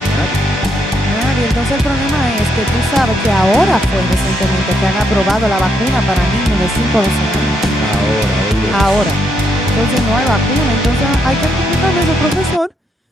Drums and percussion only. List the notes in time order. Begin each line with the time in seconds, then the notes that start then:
0.05 ride
0.35 ride
0.65 snare, ride
0.92 ride
1.21 ride
1.51 kick, ride
1.80 kick, ride
2.09 ride
2.38 ride
2.68 ride
2.96 snare, ride
3.25 ride
3.54 ride
3.83 kick, ride
4.12 kick, crash
4.42 ride
4.71 ride
5.01 ride
5.30 snare, ride
5.59 ride
5.87 ride
6.16 kick, ride
6.46 kick, ride
6.75 ride
7.04 ride
7.33 ride
7.62 snare, ride
7.93 ride
8.22 ride
8.51 kick, ride
8.80 kick, crash
9.10 ride
9.39 ride
9.68 ride
9.97 snare, ride
10.27 ride
10.56 ride
10.85 kick, ride
11.14 kick, ride
11.43 ride
11.73 ride
12.02 ride
12.31 snare, ride